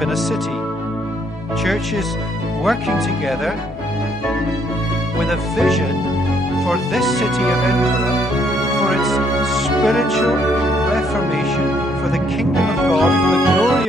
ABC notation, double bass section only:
X:1
M:3/4
L:1/16
Q:1/4=131
K:A
V:1 name="Double bass section" clef=bass
A,,,8- A,,,2 z2 | A,,,4 A,,,4 A,,,4 | G,,,4 G,,,4 G,,,4 | A,,,4 A,,,4 A,,,4 |
F,,,4 F,,,4 F,,,4 | [K:F#m] B,,,12 | C,,12 | D,,12 |
C,,8- C,,2 z2 | F,,, z F,,, z F,,, z F,,, z F,,, z F,,, z |]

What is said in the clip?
in a city. Churches working together with a vision for this city of Edinburgh for its spiritual reformation, for the kingdom of God, for the glory